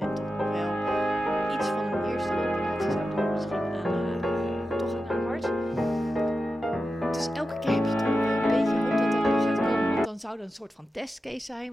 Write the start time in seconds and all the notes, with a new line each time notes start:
0.01 G#1 G#2 G#3 C4 D#4 G4 G#4 C5
0.39 G#3 D#4 C5 G5
0.87 G#3 D#4 G4 C5
1.26 G#3 D#4 G4 A#4
1.59 G#3 D#4 G4 C5
1.92 F1 F2 G#3 C4 D#4 F4 G#4 C5
2.31 G#3 D#4 F4 G#4
2.37 A#4
2.79 G#3 D#4 F4 G4
2.89 G#1 G#2
3.17 G#3 E4 F#4 C5
3.51 G#3 E4 F#4 D5
3.85 F1 F2 A#3 F4 G#4 C#5
4.23 A#3 F4 G#4 C#5
4.71 A#3 F4 G#4 C#5
5.10 A#3 F4 G#4 C5
5.44 A#3 F4 G#4 C5
5.77 D#2 D#3 A#3 D#4 G#4 D#5
6.15 A#3 D#4 G#4 D#5
6.62 A#3 D#4 G#4 F5
6.73 E2 E3
7.01 B3 E4 G#4 D5
7.20 E5 G#5
7.49 C#5 E5
7.67 A1 A2 A3 C#4 E4 G#4 A4 C#5
8.05 A3 C#4 E4 G#4 C#5
8.44 A3 C#4 E4 G#4 D#5
8.49 E5
8.65 C#4 E4 G#4
8.91 A3 C#4 E4 G#4 E5
9.24 A3 C#4 E4 G#4 C#5
9.58 F#1 F#2 A3 C#4 E4 F#4 A4 C#5
9.97 A3 C#4 E4 F#4 G#4